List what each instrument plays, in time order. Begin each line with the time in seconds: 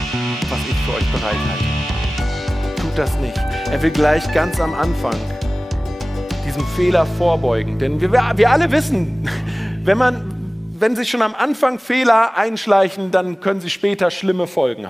Already playing: distorted electric guitar D3 A3 D4 F#4, clean electric guitar A5
0.12 picked electric bass B2, distorted electric guitar D3 A3 D4 F#4
0.42 picked electric bass D2, distorted electric guitar D3 A3 D4 F#4, snare, crash
0.70 picked electric bass D2, distorted electric guitar D3 A3 D4 F#4, kick
1.00 picked electric bass D2, distorted electric guitar D3 A3 D4 F#4, kick, snare
1.16 snare
1.30 picked electric bass D2, distorted electric guitar D3 A3 D4 F#4, clean electric guitar D5
1.45 high tom
1.59 picked electric bass D2, distorted electric guitar D3 A3 D4 F#4, mid tom
1.89 picked electric bass A1, distorted electric guitar D3 A3 D4 F#4, floor tom
2.04 floor tom
2.18 picked electric bass G1, steel-string acoustic guitar G3 B3 D4 G4, clean electric guitar F#5, kick, closed hi-hat, crash
2.48 picked electric bass G1, steel-string acoustic guitar G3 B3 D4 G4, kick, closed hi-hat
2.63 steel-string acoustic guitar B3 D4 G4
2.76 picked electric bass G1, steel-string acoustic guitar G3 B3 D4 G4, snare, closed hi-hat
2.92 steel-string acoustic guitar B3 D4 G4
3.06 picked electric bass G1, steel-string acoustic guitar G3 B3 D4 G4, kick, closed hi-hat
3.36 picked electric bass E1, clean electric guitar G5, kick, closed hi-hat
3.51 steel-string acoustic guitar B3 D4 G4, clean electric guitar G5
3.65 picked electric bass G1, steel-string acoustic guitar G3 B3 D4 G4, closed hi-hat
3.80 steel-string acoustic guitar B3 D4 G4
3.94 picked electric bass G1, steel-string acoustic guitar G3 B3 D4 G4, snare, closed hi-hat
3.99 clean electric guitar G5
4.24 picked electric bass G1, steel-string acoustic guitar G3 B3 D4 G4, closed hi-hat
4.29 clean electric guitar A5
4.38 steel-string acoustic guitar B3 D4 G4
4.53 picked electric bass G1, steel-string acoustic guitar G3 B3 D4 G4, clean electric guitar B5, kick, closed hi-hat
4.83 picked electric bass G1, steel-string acoustic guitar G3 B3 D4 G4, kick, closed hi-hat
4.97 steel-string acoustic guitar B3 D4 G4
5.12 picked electric bass G1, steel-string acoustic guitar G3 B3 D4 G4, snare, closed hi-hat
5.26 steel-string acoustic guitar B3 D4 G4
5.41 picked electric bass G1, steel-string acoustic guitar G3 B3 D4 G4, kick, closed hi-hat
5.71 picked electric bass E1, kick, closed hi-hat
5.85 steel-string acoustic guitar B3 D4 G4
6.00 picked electric bass G1, steel-string acoustic guitar G3 B3 D4 G4, closed hi-hat
6.14 steel-string acoustic guitar B3 D4 G4
6.29 picked electric bass G1, steel-string acoustic guitar G3 B3 D4 G4, snare, closed hi-hat
6.58 picked electric bass A1, steel-string acoustic guitar A3 C#4 E4 A4, clean electric guitar C#6, kick, ride